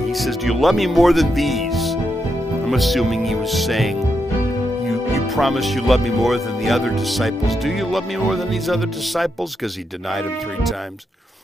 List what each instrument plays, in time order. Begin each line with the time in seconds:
Already playing: french horn section F#4, string section F#4 B4 D5 F#5
0.17 double bass section B1, cello section B2, viola section B3, french horn section E4, violin section D5 F#5
0.43 double bass section B1, cello section B2, viola section B3, violin section D5 F#5
0.69 double bass section B1, cello section B2, viola section B3, french horn section D4, violin section D5 F#5
0.94 double bass section B1, cello section B2, viola section B3, violin section D5 F#5
1.20 double bass section E1, cello section E2, viola section B3, string section E4 E5 G5, french horn section E4, violin section E5 G5, taiko
1.46 double bass section E1, cello section E2, viola section B3, violin section E5 G5
1.72 double bass section E1, cello section E2, viola section B3, violin section E5 G5
1.97 double bass section E1, cello section E2, viola section B3, french horn section A4, violin section E5 G5
2.24 double bass section E1, cello section E2, viola section B3, french horn section G4, violin section E5 G5
2.49 double bass section E1, cello section E2, viola section B3, violin section E5 G5
2.74 double bass section E1, cello section E2, viola section B3, french horn section B4, violin section E5 G5, taiko
3.01 double bass section E1, cello section E2, viola section B3, violin section E5 G5
3.27 double bass section E1, cello section E2, viola section B3, french horn section A4, violin section E5 G5
3.53 double bass section E1, cello section E2, viola section B3, violin section E5 G5, taiko high
3.78 double bass section E1, cello section E2, viola section B3, french horn section G4, violin section E5 G5, taiko mid
4.04 double bass section E1, cello section E2, viola section B3, violin section E5 G5, taiko low
4.30 double bass section G1, cello section G2, french horn section B3, viola section B3, violin section G4 G5, string section G4 B4 D5, taiko
4.56 double bass section G1, cello section G2, viola section B3, violin section B4
5.07 double bass section G1, cello section G2, viola section B3, french horn section E4, violin section G4
5.34 double bass section G1, cello section G2, viola section B3, french horn section D4, violin section B4
5.60 double bass section G1, cello section G2, viola section B3, violin section D5
5.85 double bass section G1, cello section G2, french horn section B3, viola section B3, violin section G4, taiko
6.12 double bass section G1, cello section G2, viola section B3, violin section B4
6.64 double bass section G1, cello section G2, viola section B3, french horn section E4, violin section G4
6.91 double bass section G1, cello section G2, viola section B3, french horn section D4, violin section B4
7.16 double bass section G1, cello section G2, viola section B3, violin section D5
7.42 double bass section A1, cello section A2, viola section A3, french horn section C#4, string section E4 A4 C#5 A5, violin section E4 E5, taiko
7.67 double bass section A1, cello section A2, viola section A3, violin section A4
8.20 double bass section A1, cello section A2, viola section A3, violin section E4, french horn section F#4
8.46 double bass section A1, cello section A2, viola section A3, french horn section E4, violin section A4
8.71 double bass section A1, cello section A2, viola section A3, violin section C#5
10.05 cello section D#4, violin section D#5, trumpet D#5
10.58 double bass section D#2, violin section A#3 A#4, cello section A#3, string section F#4 A#4 D#5 F#5, french horn section F#4, viola section A#4, trumpet A#4, taiko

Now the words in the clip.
He says, Do you love me more than these? I'm assuming he was saying, you you promise you love me more than the other disciples. Do you love me more than these other disciples? Because he denied him three times.